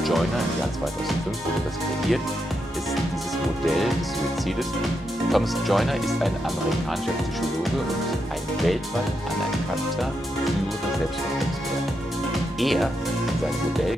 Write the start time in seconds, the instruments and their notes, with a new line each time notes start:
Already playing: analog synth bass D#1, string section D#3 A#3 F4 G4, supersaw synth G3 A#3 D#4 F4 C5, reverse cymbal
0.05 closed hi-hat, shaker
0.16 kick, snare, closed hi-hat, shaker
0.28 analog synth bass D#1, supersaw synth G3 A#3 D#4 F4 C#5, snare, closed hi-hat, shaker
0.40 snare, open hi-hat, shaker
0.52 snare, open hi-hat, shaker
0.63 analog synth bass G#1, string section G#3 C4 D#4, supersaw synth C4 D#4 G#4, kick, closed hi-hat, shaker
0.75 shaker
0.87 open hi-hat, shaker
0.98 analog synth bass G#1, supersaw synth C4 D#4 A#4, closed hi-hat, shaker
1.10 kick, snare, closed hi-hat, shaker
1.22 shaker
1.34 open hi-hat, shaker
1.45 analog synth bass G#1, supersaw synth C4 D#4 G#4, closed hi-hat, shaker
1.57 kick, closed hi-hat, shaker
1.69 closed hi-hat, shaker
1.80 analog synth bass G#1, supersaw synth C4 D#4 A#4, open hi-hat, shaker
1.92 closed hi-hat, shaker
2.04 kick, snare, closed hi-hat, shaker
2.15 analog synth bass G#1, supersaw synth C4 D#4 C5, closed hi-hat, shaker
2.27 open hi-hat, shaker
2.39 closed hi-hat, shaker
2.51 analog synth bass C#2, string section C#3 C#4 F4 G#4, supersaw synth C#4 F4 G#4, kick, closed hi-hat, shaker
2.62 shaker
2.74 open hi-hat, shaker
2.86 analog synth bass C#2, supersaw synth C#4 F4 A#4, closed hi-hat, shaker
2.98 kick, snare, closed hi-hat, shaker
3.09 shaker
3.21 open hi-hat, shaker
3.33 analog synth bass C#2, supersaw synth C#4 F4 G#4, closed hi-hat, shaker
3.44 kick, closed hi-hat, shaker
3.56 closed hi-hat, shaker
3.68 analog synth bass C#2, supersaw synth C#4 F4 A#4, open hi-hat, shaker
3.80 closed hi-hat, shaker
3.91 kick, snare, closed hi-hat, shaker
4.03 analog synth bass C#2, supersaw synth C#4 F4 C#5, closed hi-hat, shaker
4.15 open hi-hat, shaker
4.26 open hi-hat, shaker
4.38 analog synth bass A#1, string section A#3, supersaw synth C#4 F4 A#4, kick, closed hi-hat, shaker
4.50 shaker
4.62 open hi-hat, shaker
4.73 analog synth bass A#1, supersaw synth C#4 F4 C5, closed hi-hat, shaker
4.85 kick, snare, closed hi-hat, shaker
4.97 shaker
5.08 open hi-hat, shaker
5.20 analog synth bass A#1, supersaw synth C#4 F4 A#4, closed hi-hat, shaker
5.32 kick, closed hi-hat, shaker
5.44 closed hi-hat, shaker
5.55 analog synth bass A#1, supersaw synth C#4 F4 C5, open hi-hat, shaker
5.67 closed hi-hat, shaker
5.79 kick, snare, closed hi-hat, shaker
5.90 analog synth bass A#1, supersaw synth C#4 F4 C#5, closed hi-hat, shaker
6.02 open hi-hat, shaker
6.14 closed hi-hat, shaker
6.25 analog synth bass D#1, string section D#3 A#3 G4, supersaw synth G3 A#3 D#4 F4 A#4, kick, closed hi-hat, shaker
6.37 shaker
6.49 open hi-hat, shaker
6.61 analog synth bass D#1, supersaw synth G3 A#3 D#4 F4 C5, closed hi-hat, shaker
6.72 kick, snare, closed hi-hat, shaker
6.84 shaker
6.96 open hi-hat, shaker
7.08 analog synth bass D#1, supersaw synth G3 A#3 D#4 F4 A#4, closed hi-hat, shaker
7.19 kick, closed hi-hat, shaker
7.31 closed hi-hat, shaker
7.43 open hi-hat, shaker
7.55 closed hi-hat, shaker
7.66 kick, snare, closed hi-hat, shaker
7.78 analog synth bass D#1, supersaw synth G3 A#3 D#4 F4 A#4, closed hi-hat, shaker
7.90 open hi-hat, shaker
8.02 open hi-hat, shaker
8.13 analog synth bass G#1, string section G#3 C4 D#4, supersaw synth C4 D#4 G#4, kick, closed hi-hat, shaker
8.25 shaker
8.37 open hi-hat, shaker
8.48 analog synth bass G#1, supersaw synth C4 D#4 A#4, closed hi-hat, shaker
8.60 kick, snare, closed hi-hat, shaker
8.72 shaker
8.84 open hi-hat, shaker
8.95 analog synth bass G#1, supersaw synth C4 D#4 G#4, closed hi-hat, shaker
9.07 kick, closed hi-hat, shaker
9.19 closed hi-hat, shaker
9.30 analog synth bass G#1, supersaw synth C4 D#4 A#4, open hi-hat, shaker
9.42 closed hi-hat, shaker
9.54 kick, snare, closed hi-hat, shaker
9.65 analog synth bass G#1, supersaw synth C4 D#4 C5, closed hi-hat, shaker
9.77 open hi-hat, shaker
9.89 closed hi-hat, shaker
10.01 analog synth bass C#2, string section C#3 C#4 F4 G#4, supersaw synth C#4 F4 G#4, kick, closed hi-hat, shaker
10.12 shaker
10.24 open hi-hat, shaker
10.36 analog synth bass C#2, supersaw synth C#4 F4 A#4, closed hi-hat, shaker
10.47 kick, snare, closed hi-hat, shaker
10.59 shaker
10.71 open hi-hat, shaker
10.83 analog synth bass C#2, supersaw synth C#4 F4 G#4, closed hi-hat, shaker
10.94 kick, closed hi-hat, shaker
11.06 closed hi-hat, shaker
11.18 analog synth bass C#2, supersaw synth C#4 F4 A#4, open hi-hat, shaker
11.30 closed hi-hat, shaker
11.41 kick, snare, closed hi-hat, shaker
11.53 analog synth bass C#2, supersaw synth C#4 F4 C#5, closed hi-hat, shaker
11.65 open hi-hat, shaker
11.77 open hi-hat, shaker
11.88 analog synth bass A#1, string section A#3, supersaw synth C#4 F4 A#4, kick, closed hi-hat, shaker
12.00 shaker
12.12 open hi-hat, shaker
12.23 analog synth bass A#1, supersaw synth C#4 F4 C5, closed hi-hat, shaker
12.35 kick, snare, closed hi-hat, shaker
12.47 shaker
12.59 open hi-hat, shaker
12.70 analog synth bass A#1, supersaw synth C#4 F4 A#4, closed hi-hat, shaker
12.82 kick, closed hi-hat, shaker
12.94 closed hi-hat, shaker
13.05 analog synth bass A#1, supersaw synth C#4 F4 C5, open hi-hat, shaker
13.17 closed hi-hat, shaker
13.29 kick, snare, closed hi-hat, shaker
13.40 analog synth bass A#1, supersaw synth C#4 F4 C#5, closed hi-hat, shaker
13.52 open hi-hat, shaker
13.64 closed hi-hat, shaker
13.76 analog synth bass D#1, string section D#3 G4, supersaw synth G3 A#3 D#4 F4 A#4, kick, closed hi-hat, shaker
13.87 closed hi-hat, shaker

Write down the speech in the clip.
Joyner im Jahr 2005 wurde das kreiert, ist dieses Modell des Suizides. Thomas Joyner ist ein amerikanischer Psychologe und ein weltweit anerkannter führender Selbstmordexperte. Er in seinem Modell